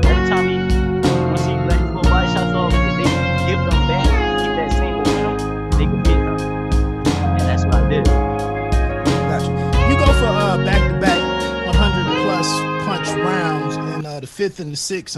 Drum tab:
HH |xxxxxx|xxxxxx|xxxxxx|xxxxxx|
SD |---oo-|---o--|---o--|---oo-|
BD |o-o--o|o-o--o|o-o--o|o-o--o|

HH |xxxxxx|xxxxxx|------|
SD |---o--|---oo-|------|
BD |o-o--o|o-o--o|------|